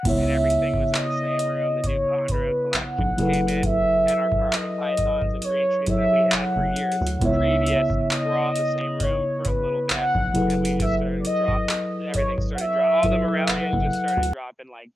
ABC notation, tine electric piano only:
X:1
M:4/4
L:1/8
Q:"Swing 16ths" 1/4=67
K:F#dor
V:1 name="Tine electric piano"
[C,B,Ec]6- [C,B,Ec] [F,EGAB]- | [F,EGAB]4- [F,EGAB] [F,EGAc]3 | [C,B,Ec]6- [C,B,Ec] [F,EGAB]- | [F,EGAB]4- [F,EGAB] [F,EGAB]3 |]